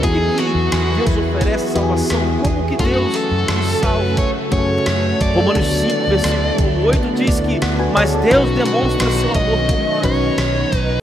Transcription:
Already playing: C#4 D#4
0.03 E2 E3 F#3 B3 E4 F#4 G#4 B4, kick, closed hi-hat
0.37 B3 F#4, closed hi-hat
0.54 E2
0.72 E2 G#4, cross-stick, closed hi-hat
1.07 E2 E4, kick, closed hi-hat
1.41 B3, kick, closed hi-hat
1.75 E2 B3 E4 F#4 G4, closed hi-hat
1.83 G#4
2.10 E2 B3, cross-stick, closed hi-hat
2.45 E2 G#4, kick, closed hi-hat
2.79 F#2 C#3 F#3 A3 C#4 F#4 A4, kick, closed hi-hat
3.14 A3 A4, closed hi-hat
3.31 F#2
3.48 F#2 A4, cross-stick, closed hi-hat
3.83 F#2 C#4 B4, kick, closed hi-hat
4.17 A3 C#5, kick, closed hi-hat
4.51 F#2 A3 C#4 F#4 G#4 C#5, kick, closed hi-hat
4.59 A4
4.86 F#2 A3, cross-stick, closed hi-hat
5.21 F#2 A4 D5, kick, closed hi-hat
5.55 D2 D3 F#3 A3 B3 D4 E4 F#4 A4, kick, closed hi-hat
5.90 B3, closed hi-hat
6.07 D2
6.24 D2 A4, cross-stick, closed hi-hat
6.58 D2 D4, kick, closed hi-hat
6.93 B3, kick, closed hi-hat
7.27 D2 D4 D5, kick, closed hi-hat
7.62 D2 B3 F#5, cross-stick, closed hi-hat
7.79 F#4 B4 G#5
7.96 D2 G#4 A4 C#5 A5, closed hi-hat
8.14 A4 D5
8.30 B1 B2 D#3 F#3 C#4 D#4 F#4 B4, kick, closed hi-hat
8.65 F#3 F#4, closed hi-hat
8.82 B1
9.00 B1 D#4, cross-stick, closed hi-hat
9.34 B1 C#4 D#5, kick, closed hi-hat
9.69 F#3, kick, closed hi-hat
10.03 B1 C#4 D#4 F#4 B4 C#5, kick, closed hi-hat
10.37 B1 F#3, cross-stick, closed hi-hat
10.72 B1 D#4, kick, closed hi-hat
10.79 B4

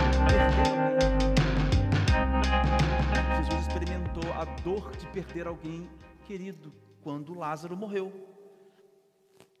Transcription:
Already playing: C2 D#3 C4 D4 C5
0.13 closed hi-hat
0.27 D#3 C4, kick, closed hi-hat
0.32 D4
0.49 snare
0.65 closed hi-hat
1.01 G1, closed hi-hat
1.20 closed hi-hat
1.37 snare, closed hi-hat
1.57 snare
1.72 G2, kick, closed hi-hat
1.92 snare
2.07 C2 G#3 C4 D#4, kick, closed hi-hat
2.42 G#3 C4 G#4, closed hi-hat
2.64 snare
2.79 snare, closed hi-hat
2.99 snare
3.12 G#3 C4, snare, closed hi-hat
3.18 D#4
3.51 D2, closed hi-hat
3.70 closed hi-hat
3.87 closed hi-hat
4.06 kick
4.21 G#3 C4 D#4, snare, closed hi-hat
4.41 closed hi-hat
4.58 kick, closed hi-hat
4.77 closed hi-hat
4.92 C2 G#3 C4 D#4, kick, closed hi-hat
5.14 snare
5.28 G#3 C4 D#4, closed hi-hat
5.48 kick
5.65 snare, closed hi-hat
5.84 closed hi-hat
5.98 G#3 C4, kick, closed hi-hat
6.04 D#4
6.20 snare
6.36 closed hi-hat
6.72 G#2, closed hi-hat
6.91 closed hi-hat
7.08 snare, closed hi-hat
7.28 snare
7.43 D#2, kick, closed hi-hat
7.63 snare

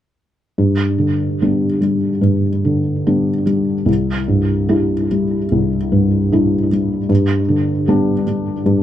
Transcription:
0.58 G2
0.98 D3
1.42 G3 B3 D4
1.81 G3
2.21 G2
2.65 D3
3.07 G3 B3 D4
3.46 G3
3.86 C2
4.28 G2
4.69 G3 D4 E4
5.11 G3
5.52 C2
5.92 G2
6.32 G3 D4 E4
6.72 G3
7.09 G2
7.49 D3
7.88 G3 B3 D4
8.27 G3
8.66 G2

